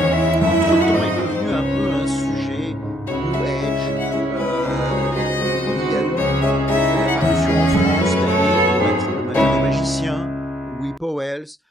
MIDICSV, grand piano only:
0, 0, Header, 1, 2, 480
1, 0, Start_track
1, 0, Key_signature, 4, "minor"
1, 0, Tempo, 531444
1, 1323, Time_signature, 3, 2, 24, 8
1, 3254, Tempo, 518135
1, 7574, Tempo, 535236
1, 10003, End_track
2, 0, Start_track
2, 0, Title_t, "Grand piano"
2, 0, Program_c, 0, 0
2, 0, Note_on_c, 0, 40, 96
2, 86, Control_c, 0, 64, 127
2, 132, Note_on_c, 0, 64, 74
2, 138, Note_on_c, 0, 73, 76
2, 344, Note_off_c, 0, 64, 0
2, 347, Note_off_c, 0, 73, 0
2, 352, Note_off_c, 0, 40, 0
2, 373, Note_on_c, 0, 42, 94
2, 383, Control_c, 0, 64, 0
2, 545, Control_c, 0, 64, 127
2, 606, Note_on_c, 0, 63, 73
2, 608, Note_on_c, 0, 75, 78
2, 821, Note_off_c, 0, 63, 0
2, 822, Note_off_c, 0, 75, 0
2, 833, Note_off_c, 0, 42, 0
2, 842, Note_on_c, 0, 44, 90
2, 863, Control_c, 0, 64, 0
2, 990, Control_c, 0, 64, 127
2, 1087, Note_on_c, 0, 63, 61
2, 1090, Note_on_c, 0, 72, 67
2, 1301, Note_off_c, 0, 63, 0
2, 1303, Note_off_c, 0, 72, 0
2, 1308, Note_off_c, 0, 44, 0
2, 1326, Note_on_c, 0, 37, 79
2, 1341, Control_c, 0, 64, 0
2, 1517, Control_c, 0, 64, 127
2, 1569, Note_on_c, 0, 44, 58
2, 1813, Note_on_c, 0, 64, 58
2, 1954, Note_off_c, 0, 44, 0
2, 2055, Note_on_c, 0, 44, 58
2, 2198, Note_off_c, 0, 64, 0
2, 2300, Note_on_c, 0, 45, 55
2, 2441, Note_off_c, 0, 44, 0
2, 2540, Note_off_c, 0, 45, 0
2, 2548, Note_on_c, 0, 44, 60
2, 2742, Note_off_c, 0, 37, 0
2, 2783, Note_off_c, 0, 44, 0
2, 2783, Note_on_c, 0, 37, 76
2, 2796, Control_c, 0, 64, 0
2, 2955, Control_c, 0, 64, 127
2, 3012, Note_off_c, 0, 37, 0
2, 3021, Note_on_c, 0, 56, 60
2, 3025, Note_on_c, 0, 64, 59
2, 3029, Note_on_c, 0, 73, 66
2, 3232, Note_off_c, 0, 56, 0
2, 3234, Note_off_c, 0, 64, 0
2, 3236, Note_off_c, 0, 73, 0
2, 3262, Note_on_c, 0, 56, 59
2, 3266, Note_on_c, 0, 64, 61
2, 3269, Note_on_c, 0, 73, 64
2, 3476, Note_off_c, 0, 56, 0
2, 3478, Note_off_c, 0, 64, 0
2, 3480, Note_off_c, 0, 73, 0
2, 3501, Note_on_c, 0, 56, 61
2, 3508, Note_on_c, 0, 64, 58
2, 3511, Note_on_c, 0, 73, 69
2, 3717, Note_off_c, 0, 56, 0
2, 3720, Note_off_c, 0, 64, 0
2, 3722, Note_off_c, 0, 73, 0
2, 3745, Note_on_c, 0, 56, 64
2, 3751, Note_on_c, 0, 64, 62
2, 3755, Note_on_c, 0, 73, 65
2, 3959, Note_off_c, 0, 56, 0
2, 3962, Note_off_c, 0, 64, 0
2, 3964, Note_off_c, 0, 73, 0
2, 3989, Note_on_c, 0, 56, 62
2, 3993, Note_on_c, 0, 64, 62
2, 3995, Note_on_c, 0, 73, 67
2, 4200, Note_off_c, 0, 56, 0
2, 4202, Note_off_c, 0, 64, 0
2, 4204, Note_off_c, 0, 73, 0
2, 4223, Note_on_c, 0, 37, 86
2, 4238, Control_c, 0, 64, 0
2, 4409, Control_c, 0, 64, 127
2, 4452, Note_off_c, 0, 37, 0
2, 4460, Note_on_c, 0, 56, 65
2, 4465, Note_on_c, 0, 66, 59
2, 4468, Note_on_c, 0, 72, 67
2, 4672, Note_off_c, 0, 56, 0
2, 4675, Note_off_c, 0, 66, 0
2, 4677, Note_off_c, 0, 72, 0
2, 4692, Note_on_c, 0, 56, 67
2, 4697, Note_on_c, 0, 66, 61
2, 4701, Note_on_c, 0, 72, 68
2, 4906, Note_off_c, 0, 56, 0
2, 4909, Note_off_c, 0, 66, 0
2, 4911, Note_off_c, 0, 72, 0
2, 4932, Note_on_c, 0, 56, 65
2, 4933, Note_on_c, 0, 66, 70
2, 4939, Note_on_c, 0, 72, 78
2, 5143, Note_off_c, 0, 56, 0
2, 5144, Note_off_c, 0, 66, 0
2, 5147, Note_off_c, 0, 72, 0
2, 5169, Note_on_c, 0, 56, 68
2, 5170, Note_on_c, 0, 66, 70
2, 5177, Note_on_c, 0, 72, 72
2, 5378, Note_off_c, 0, 56, 0
2, 5380, Note_off_c, 0, 66, 0
2, 5383, Note_off_c, 0, 72, 0
2, 5396, Note_on_c, 0, 56, 67
2, 5403, Note_on_c, 0, 72, 75
2, 5404, Note_on_c, 0, 66, 64
2, 5610, Note_off_c, 0, 56, 0
2, 5614, Note_off_c, 0, 66, 0
2, 5614, Note_off_c, 0, 72, 0
2, 5637, Note_on_c, 0, 37, 98
2, 5652, Control_c, 0, 64, 0
2, 5813, Control_c, 0, 64, 127
2, 5868, Note_off_c, 0, 37, 0
2, 5870, Note_on_c, 0, 56, 72
2, 5876, Note_on_c, 0, 68, 78
2, 5879, Note_on_c, 0, 73, 85
2, 6089, Note_off_c, 0, 56, 0
2, 6093, Note_off_c, 0, 68, 0
2, 6094, Note_off_c, 0, 73, 0
2, 6118, Note_on_c, 0, 56, 75
2, 6119, Note_on_c, 0, 68, 76
2, 6125, Note_on_c, 0, 73, 79
2, 6336, Note_off_c, 0, 56, 0
2, 6336, Note_off_c, 0, 68, 0
2, 6340, Note_off_c, 0, 73, 0
2, 6367, Note_on_c, 0, 56, 82
2, 6370, Note_on_c, 0, 68, 80
2, 6372, Note_on_c, 0, 73, 78
2, 6583, Note_off_c, 0, 56, 0
2, 6584, Note_off_c, 0, 68, 0
2, 6585, Note_off_c, 0, 73, 0
2, 6605, Note_on_c, 0, 40, 103
2, 6620, Control_c, 0, 64, 0
2, 6784, Control_c, 0, 64, 127
2, 6839, Note_off_c, 0, 40, 0
2, 6847, Note_on_c, 0, 56, 77
2, 6853, Note_on_c, 0, 68, 73
2, 6859, Note_on_c, 0, 73, 86
2, 7064, Note_off_c, 0, 56, 0
2, 7067, Note_off_c, 0, 68, 0
2, 7071, Note_off_c, 0, 73, 0
2, 7091, Note_on_c, 0, 42, 105
2, 7103, Control_c, 0, 64, 0
2, 7232, Control_c, 0, 64, 127
2, 7325, Note_off_c, 0, 42, 0
2, 7333, Note_on_c, 0, 57, 77
2, 7335, Note_on_c, 0, 66, 77
2, 7338, Note_on_c, 0, 73, 84
2, 7552, Note_off_c, 0, 57, 0
2, 7553, Note_off_c, 0, 66, 0
2, 7555, Note_off_c, 0, 73, 0
2, 7579, Note_on_c, 0, 57, 78
2, 7583, Note_on_c, 0, 66, 74
2, 7587, Note_on_c, 0, 73, 87
2, 7792, Note_off_c, 0, 57, 0
2, 7794, Note_off_c, 0, 66, 0
2, 7797, Note_off_c, 0, 73, 0
2, 7809, Note_on_c, 0, 57, 71
2, 7814, Note_on_c, 0, 66, 75
2, 7819, Note_on_c, 0, 73, 79
2, 8029, Note_off_c, 0, 57, 0
2, 8032, Note_off_c, 0, 66, 0
2, 8034, Note_off_c, 0, 73, 0
2, 8052, Note_on_c, 0, 44, 90
2, 8073, Control_c, 0, 64, 0
2, 8225, Control_c, 0, 64, 127
2, 8293, Note_off_c, 0, 44, 0
2, 8296, Note_on_c, 0, 56, 62
2, 8301, Note_on_c, 0, 66, 65
2, 8304, Note_on_c, 0, 72, 70
2, 8518, Note_off_c, 0, 56, 0
2, 8521, Note_off_c, 0, 66, 0
2, 8522, Note_off_c, 0, 72, 0
2, 8544, Note_on_c, 0, 37, 92
2, 8544, Note_on_c, 0, 73, 88
2, 8544, Note_on_c, 0, 76, 87
2, 8545, Note_on_c, 0, 64, 90
2, 8546, Note_on_c, 0, 49, 89
2, 8546, Note_on_c, 0, 56, 88
2, 8564, Control_c, 0, 64, 0
2, 8698, Control_c, 0, 64, 127
2, 8810, Note_off_c, 0, 37, 0
2, 8810, Note_off_c, 0, 73, 0
2, 8810, Note_off_c, 0, 76, 0
2, 8811, Note_off_c, 0, 49, 0
2, 8811, Note_off_c, 0, 56, 0
2, 8811, Note_off_c, 0, 64, 0
2, 9993, Control_c, 0, 64, 0
2, 10003, End_track
0, 0, End_of_file